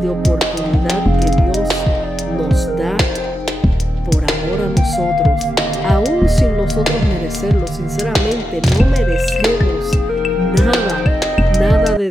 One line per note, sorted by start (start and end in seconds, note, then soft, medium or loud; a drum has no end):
0.00 1.03 F1 medium
0.00 3.64 F3 medium
0.00 5.70 C4 medium
0.00 3.64 D#4 medium
0.00 3.64 G#4 medium
0.00 0.75 D#5 loud
0.00 0.54 F5 medium
0.10 5.70 G5 medium
0.25 kick loud
0.25 closed hi-hat medium
0.41 snare loud
0.57 closed hi-hat medium
0.74 1.07 G5 loud
0.74 kick loud
0.90 snare medium
0.90 closed hi-hat medium
1.06 3.61 F1 medium
1.06 1.54 F5 loud
1.22 closed hi-hat soft
1.27 closed hi-hat soft
1.33 closed hi-hat soft
1.38 kick loud
1.54 2.04 D#5 loud
1.54 closed hi-hat medium
1.70 snare loud
1.86 kick loud
2.03 2.36 D5 loud
2.19 closed hi-hat medium
2.35 2.69 C5 loud
2.51 kick loud
2.67 3.01 A#4 medium
2.99 3.48 C5 medium
2.99 kick loud
2.99 snare loud
3.15 closed hi-hat medium
3.48 snare medium
3.48 closed hi-hat medium
3.64 6.19 D#1 medium
3.64 8.80 D#3 medium
3.64 kick loud
3.80 10.24 A#3 medium
3.80 closed hi-hat medium
3.94 8.80 D3 medium
4.12 kick loud
4.12 closed hi-hat medium
4.25 4.73 A#4 loud
4.25 10.87 F5 medium
4.25 snare loud
4.77 4.92 G5 loud
4.77 kick loud
4.77 closed hi-hat medium
4.92 8.80 G4 medium
4.92 5.53 F5 loud
5.25 kick loud
5.41 closed hi-hat medium
5.57 5.69 D#5 loud
5.57 snare loud
5.73 closed hi-hat medium
5.83 5.91 F5 medium
5.90 7.19 D#5 loud
5.90 kick loud
6.06 closed hi-hat medium
6.22 8.77 D#1 medium
6.38 kick loud
6.38 closed hi-hat soft
6.70 closed hi-hat medium
6.86 snare loud
7.03 kick loud
7.35 closed hi-hat medium
7.51 kick loud
7.67 closed hi-hat soft
7.99 closed hi-hat medium
8.15 kick loud
8.15 snare loud
8.31 closed hi-hat medium
8.64 kick loud
8.64 snare medium
8.64 closed hi-hat medium
8.66 kick medium
8.66 snare soft
8.66 closed hi-hat soft
8.68 kick medium
8.71 kick medium
8.71 snare soft
8.73 kick soft
8.73 closed hi-hat soft
8.75 kick soft
8.75 snare soft
8.75 closed hi-hat soft
8.78 11.35 F1 medium
8.78 9.46 C5 loud
8.78 kick soft
8.78 claves soft
8.80 11.97 F3 medium
8.80 kick loud
8.96 closed hi-hat soft
9.12 claves soft
9.16 claves soft
9.20 11.97 C4 medium
9.20 claves soft
9.24 claves soft
9.28 11.97 D#4 medium
9.28 closed hi-hat medium
9.28 claves medium
9.32 claves medium
9.36 claves medium
9.40 snare loud
9.40 claves medium
9.45 10.09 G#4 medium
9.51 11.97 G#4 medium
9.51 11.97 G5 medium
9.61 kick loud
9.61 claves soft
9.93 kick loud
9.93 closed hi-hat medium
9.93 claves soft
10.09 10.59 A#4 loud
10.25 claves medium
10.57 11.07 C5 loud
10.57 kick loud
10.57 closed hi-hat medium
10.73 snare loud
10.73 claves medium
10.90 closed hi-hat soft
11.06 11.97 D#5 loud
11.06 kick loud
11.06 claves soft
11.22 snare medium
11.22 closed hi-hat medium
11.38 11.97 F1 medium
11.38 claves medium
11.54 closed hi-hat soft
11.70 kick loud
11.86 closed hi-hat medium
11.86 claves soft